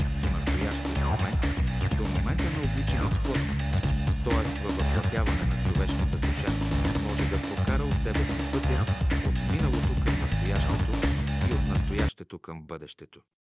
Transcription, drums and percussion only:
0.23 kick medium
0.23 ride medium
0.47 snare loud
0.47 clap loud
0.47 ride medium
0.61 snare soft
0.71 snare soft
0.71 ride medium
0.85 snare medium
0.95 ride medium
1.19 ride medium
1.33 kick medium
1.43 snare loud
1.43 clap loud
1.43 ride medium
1.57 kick medium
1.67 ride medium
1.91 kick loud
1.91 ride medium
2.05 snare medium
2.15 kick medium
2.15 ride medium
2.29 kick medium
2.39 snare loud
2.39 clap loud
2.39 ride medium
2.63 ride medium
2.77 ride soft
2.87 ride medium
3.01 snare soft
3.11 kick medium
3.11 ride medium
3.25 snare medium
3.35 snare loud
3.35 clap loud
3.35 open hi-hat medium
3.59 ride medium
3.73 ride soft
3.83 kick loud
3.83 ride medium
4.07 kick medium
4.07 ride medium
4.31 snare loud
4.31 clap loud
4.31 ride medium
4.45 snare soft
4.55 ride medium
4.69 snare medium
4.79 ride medium
5.03 ride medium
5.17 kick medium
5.27 snare loud
5.27 clap loud
5.27 ride medium
5.41 kick medium
5.51 ride medium
5.75 kick loud
5.75 ride medium
5.89 snare medium
5.99 kick medium
5.99 ride medium
6.13 kick medium
6.23 snare loud
6.23 clap loud
6.23 ride medium
6.47 snare loud
6.47 ride medium
6.61 snare soft
6.71 snare soft
6.71 ride medium
6.85 snare loud
6.85 ride medium
6.95 snare loud
6.95 ride medium
7.09 snare soft
7.09 ride medium
7.19 snare loud
7.19 clap loud
7.19 ride medium
7.33 snare soft
7.43 snare soft
7.43 ride medium
7.57 ride soft
7.67 kick loud
7.67 ride medium
7.91 kick medium
7.91 ride medium
8.15 snare loud
8.15 clap loud
8.15 ride medium
8.29 snare soft
8.39 snare soft
8.39 ride medium
8.53 snare medium
8.63 ride medium
8.87 ride medium
9.01 kick medium
9.11 snare loud
9.11 clap loud
9.11 ride medium
9.25 kick medium
9.35 ride medium
9.59 kick loud
9.59 ride medium
9.73 snare medium
9.83 kick medium
9.83 ride medium
9.97 kick medium
10.07 snare loud
10.07 clap loud
10.07 ride medium
10.32 ride medium
10.45 ride soft
10.55 ride medium
10.69 snare medium
10.79 kick medium
10.79 ride medium
10.93 snare medium
11.03 snare loud
11.03 clap loud
11.03 open hi-hat medium
11.27 ride medium
11.41 ride soft
11.51 kick loud
11.51 ride medium
11.75 kick medium
11.75 ride medium
11.99 snare loud
11.99 clap loud
11.99 ride medium

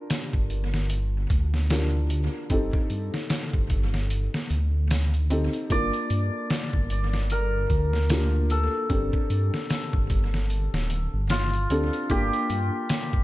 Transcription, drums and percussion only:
0.10 snare loud
0.10 closed hi-hat medium
0.10 tambourine medium
0.33 kick medium
0.50 closed hi-hat medium
0.74 snare soft
0.90 closed hi-hat medium
1.30 kick medium
1.30 closed hi-hat medium
1.54 snare soft
1.70 snare loud
1.70 closed hi-hat medium
1.70 tambourine medium
2.10 closed hi-hat medium
2.50 kick medium
2.50 closed hi-hat medium
2.73 kick medium
2.90 closed hi-hat medium
3.14 snare soft
3.30 snare loud
3.30 closed hi-hat medium
3.30 tambourine medium
3.53 kick medium
3.70 kick medium
3.70 closed hi-hat medium
3.94 snare soft
4.10 closed hi-hat medium
4.34 snare medium
4.50 closed hi-hat medium
4.91 snare loud
4.91 closed hi-hat medium
4.91 tambourine medium
5.14 closed hi-hat soft
5.30 closed hi-hat medium
5.53 closed hi-hat soft
5.70 kick medium
5.70 closed hi-hat medium
5.94 closed hi-hat soft
6.10 closed hi-hat medium
6.50 snare loud
6.50 closed hi-hat medium
6.50 tambourine medium
6.73 kick medium
6.90 closed hi-hat medium
7.13 snare soft
7.30 closed hi-hat medium
7.70 kick medium
7.70 closed hi-hat medium
7.93 snare soft
8.09 snare loud
8.09 closed hi-hat medium
8.09 tambourine medium
8.50 closed hi-hat medium
8.90 kick medium
8.90 closed hi-hat medium
9.13 kick medium
9.30 closed hi-hat medium
9.54 snare soft
9.70 snare loud
9.70 closed hi-hat medium
9.70 tambourine medium
9.93 kick medium
10.10 kick medium
10.10 closed hi-hat medium
10.34 snare soft
10.50 closed hi-hat medium
10.74 snare medium
10.90 closed hi-hat medium
11.29 snare loud
11.29 closed hi-hat medium
11.29 tambourine medium
11.54 closed hi-hat soft
11.70 closed hi-hat medium
11.93 closed hi-hat soft
12.10 kick loud
12.10 closed hi-hat medium
12.33 closed hi-hat soft
12.50 closed hi-hat medium
12.89 snare loud
12.89 closed hi-hat medium
12.89 tambourine medium
13.13 kick medium

